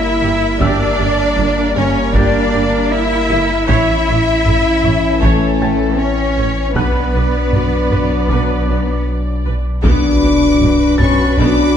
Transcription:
Already playing: G1 G3 A#3 E4 A#4 E5
0.22 G1 G4
0.60 G1 G3 A#3 D4 G4 A#4 D5 E5 E6, taiko
0.98 G1 G4
1.37 G1 D4, taiko low-mid
1.75 G1 C#4 G4 C#5, taiko low-mid
2.14 G1 D4 G4 D5 A6, taiko
2.53 G1 G4
2.91 E4 E5
3.29 G1 G4
3.67 A1 E3 C#4 E4 C#5 E5, taiko
4.07 A1 C#5
4.45 A1 A4, taiko low-mid
4.84 A1 C#5, taiko low-mid
5.20 A1 A3 A4 C#5, taiko
5.60 A1 C#5 G5 A6
5.98 C#4 C#5
6.38 A1 C#5
6.74 B1 F#3 B3 D4 B4 D5 F#5 F#6, taiko
7.15 B1 B4
7.53 B1 F#3, taiko low-mid
7.91 B1 B4, taiko low-mid
8.29 B1 B4 D6, taiko
8.69 B1 B4
9.45 B1 B4
9.83 B1 B2 B3 D4 F#4 B4 B5 D6, taiko, sub drop
10.22 B1 B2 B3
10.61 B1 B2 F#3, taiko low-mid
10.98 B1 B2 B3 C#4 C#6 A6, taiko low-mid
11.38 B1 B2 B3 D4 D6, taiko

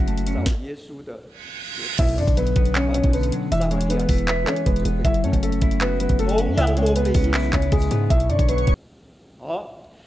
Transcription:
Already playing: F#3 C#4 E4 F#4
0.00 F#1
0.08 A3, closed hi-hat
0.18 closed hi-hat
0.27 C#4, closed hi-hat
0.36 F#2
0.46 kick, snare
1.22 reverse cymbal
1.99 B1 B2 E4 E5, kick, closed hi-hat, crash, impact
2.09 closed hi-hat
2.18 F#2 D3 D4 D5, closed hi-hat
2.27 B1, kick, closed hi-hat
2.37 F#3 B3 B4, closed hi-hat
2.47 closed hi-hat
2.56 B1 B3, kick, closed hi-hat
2.65 closed hi-hat
2.75 C#4 C#5, clap, closed hi-hat
2.94 B2 C#4 C#5, closed hi-hat
3.04 B1, kick, closed hi-hat
3.13 D3 B3 B4, closed hi-hat
3.23 closed hi-hat
3.32 F#3, closed hi-hat
3.52 E1 E3 E4 E5, closed hi-hat
3.61 closed hi-hat
3.71 G#3 C#4 C#5, closed hi-hat
3.81 closed hi-hat
3.90 B3 B4, closed hi-hat
4.00 closed hi-hat
4.09 E1 E4, kick, open hi-hat
4.18 closed hi-hat
4.28 B3 B4 E5, clap, closed hi-hat
4.47 E3 C#4 C#5, clap, closed hi-hat
4.56 closed hi-hat
4.66 E1 G#3 B3 B4, kick, closed hi-hat
4.76 closed hi-hat
4.85 E1 B3, closed hi-hat
5.05 F#1 F#3 E4 E5, kick, closed hi-hat
5.14 closed hi-hat
5.24 F#2 A3 C#4 C#5, closed hi-hat
5.33 F#1, kick, closed hi-hat
5.43 A3 C#4 A4, closed hi-hat
5.52 closed hi-hat
5.62 F#1 E4, kick, closed hi-hat
5.71 closed hi-hat
5.81 B3 F#4 B4, clap, closed hi-hat
6.00 F#3 B3 B4, closed hi-hat
6.09 F#1, kick, closed hi-hat
6.19 A3 A4, closed hi-hat
6.29 closed hi-hat
6.38 C#4, closed hi-hat
6.48 F#2
6.58 C#2 C#3 E4 E5, closed hi-hat
6.67 closed hi-hat
6.77 G#3 C#4 C#5, closed hi-hat
6.86 closed hi-hat
6.96 B3 B4, closed hi-hat
7.05 closed hi-hat
7.14 C#2 C#4, kick, open hi-hat
7.24 closed hi-hat
7.34 B1 B3 E4 B4, clap, closed hi-hat
7.53 C#2 C#3 C#4 C#5, kick, clap, closed hi-hat
7.62 closed hi-hat
7.72 C#2 G#3 G#4, kick, closed hi-hat
7.82 closed hi-hat
7.91 G#2 B3, closed hi-hat
8.10 B1 B2 E4 B4 C#5 E5 C#6, kick, closed hi-hat
8.20 closed hi-hat
8.29 F#2 D3 D4 D5, closed hi-hat
8.39 B1, kick, closed hi-hat
8.49 F#3 B3 B4, closed hi-hat
8.58 closed hi-hat
8.67 B1 B3, kick, closed hi-hat

